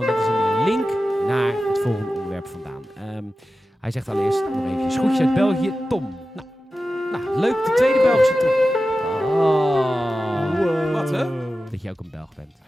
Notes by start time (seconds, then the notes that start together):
Already playing: C5
0.09 A4
0.83 G4
1.47 G#4
1.64 G4
1.83 G#4
2.00 G4
4.09 G4
4.49 C4
6.74 F4
7.27 G4
7.50 A4
7.66 C5
8.44 C5
8.75 A4
9.21 G4
9.75 F4